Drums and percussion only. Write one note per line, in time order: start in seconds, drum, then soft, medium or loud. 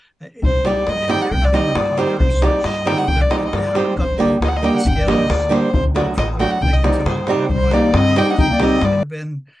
0.43 davul low medium
0.65 davul high soft
0.87 davul high medium
1.09 davul high medium
1.31 davul low medium
1.54 davul high medium
1.75 davul high medium
1.98 davul high medium
2.20 davul low medium
2.42 davul high medium
2.64 davul high medium
2.87 davul high medium
3.08 davul low medium
3.22 davul high soft
3.31 davul high medium
3.43 davul high soft
3.53 davul high medium
3.65 davul high soft
3.75 davul high medium
3.98 davul low medium
4.20 davul high medium
4.42 davul high medium
4.64 davul high soft
4.86 davul low medium
5.08 davul high medium
5.30 davul high medium
5.52 davul high medium
5.74 davul low medium
5.96 davul high medium
6.18 davul high medium
6.40 davul high medium
6.63 davul low medium
6.74 davul high soft
6.84 davul high medium
6.96 davul high soft
7.06 davul high medium
7.17 davul high soft
7.27 davul high medium
7.39 davul high soft
7.49 davul low medium
7.71 davul high medium
7.94 davul high medium
8.16 davul high medium
8.38 davul low medium
8.60 davul high medium
8.81 davul high medium